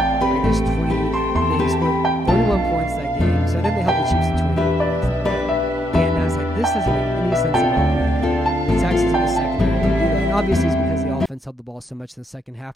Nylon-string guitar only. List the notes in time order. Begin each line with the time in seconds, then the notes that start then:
Already playing: A2 C4 F4 A4
0.21 C4 G4 B4
0.44 A3
0.90 C4 G4 B4
1.35 E3
1.59 C4 G4 B4
2.27 B2 A3 D4 F4
3.20 B2 A3 D4 F4
3.87 D4 G4 B4
4.11 E3
4.56 D4 G4 B4
5.02 B2
5.25 D4 G4 B4
5.93 E3 D4 G4 B4
6.86 B2 D4 G4 B4
7.54 C4 F4 A4
7.77 D3
8.22 C4 F4 A4
8.68 A2 C4 F4 A4
8.91 C4 F4 A4
9.59 A2 G3 C4 E4
9.83 G3 C4 E4
10.51 E3 G3 C4 E4
11.20 F#3 C4 E4